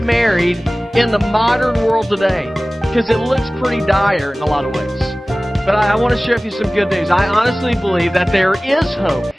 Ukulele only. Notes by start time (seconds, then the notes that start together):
Already playing: C5
0.26 D4 F4 A#4
0.39 D4 F4 G4
0.65 D4 F4 A#4
0.94 D4 F4 G4
1.34 D4 F4 A4
1.48 D4 F4 A#4
1.74 D4 F4 A4
2.16 D4 F4 A#4
2.43 D#4 G4 A#4
2.57 D#4 G4 C5
2.84 D#4 G4 A#4
3.11 D#4 G4 A4
3.52 D#4 G4 A#4
3.65 D#4 G4 A#4
3.92 D#4 G4 C5
4.34 D#4 G4 A#4
4.60 D#4 G4 C5
4.73 D#4 G4 D5
4.99 D#4 G4 C5
5.26 D#4 G4 D5
5.67 D#4 G4 C5
5.81 D#4 G4 C5
6.08 D#4 G4 C5
6.51 D#4 G4 C5
6.78 C4 F4 A4
6.90 C4 F4 A4
7.17 C4 F4 A4
7.44 C4 F4 A4
7.86 C4 F4 G4
7.99 C4 F4 A4
8.26 C4 F4 A4
8.68 C4 F4 A4
8.97 D4 F4 A#4
9.09 D4 F4 A#4